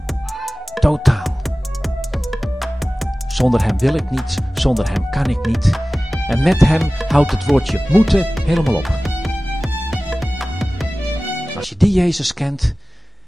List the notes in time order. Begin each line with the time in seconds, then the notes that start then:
0.09 F#1 G5, kick, closed hi-hat
0.29 A5, closed hi-hat
0.48 closed hi-hat
0.58 F#5
0.68 E5, closed hi-hat
0.77 cross-stick
0.87 F#5
1.06 clap, closed hi-hat
1.26 F#1, kick, closed hi-hat
1.45 F#1 E5, kick, closed hi-hat
1.65 C#5, closed hi-hat
1.75 closed hi-hat
1.84 E1 E5, kick, closed hi-hat
2.04 closed hi-hat
2.13 D1 C#5, kick
2.23 B4, closed hi-hat
2.33 cross-stick
2.43 B1 D5, kick
2.62 E5, clap, closed hi-hat
2.82 E1 F#5, kick, closed hi-hat
3.01 E1 G5, kick, closed hi-hat
3.21 G5, closed hi-hat
3.31 closed hi-hat
3.40 B1 A5, kick, closed hi-hat
3.60 C#2, closed hi-hat
3.69 B1 F#5, kick
3.79 E5, closed hi-hat
3.89 cross-stick
3.99 B1 F#5, kick
4.18 clap, closed hi-hat
4.28 F#2
4.38 F#2, kick, closed hi-hat
4.57 A1 E5, kick, closed hi-hat
4.77 D5, closed hi-hat
4.86 closed hi-hat
4.96 G1 F#5, kick
5.25 D2 D5, kick
5.35 B4
5.45 cross-stick
5.55 D2 D5, kick
5.74 B1 E5, clap
5.93 G1 F#5, kick
6.13 G1 G5, kick
6.32 G1 G5, kick
6.52 F#1 E4 A5, kick
6.72 F#2
6.81 F#1 F#5, kick
6.91 E5
7.01 cross-stick
7.10 F#2 F#5, kick
7.30 clap
7.49 F#1, kick
7.69 F#1 E5, kick
7.88 C#5
8.08 E1 D3 B3 E5, kick
8.37 D1 C#5, kick
8.47 B4
8.57 cross-stick
8.66 B1 D5, kick
8.86 E5, clap
9.05 E1 F#5, kick
9.25 E1 G5, kick
9.44 G5
9.63 B1 A5, kick
9.83 C#2
9.93 B1 F#5, kick
10.02 E5
10.12 cross-stick
10.22 B1 F#5, kick
10.42 clap
10.51 F#2
10.61 F#2, kick
10.80 A1 E5, kick
11.00 D5
11.20 F#5
11.49 D5
11.58 B4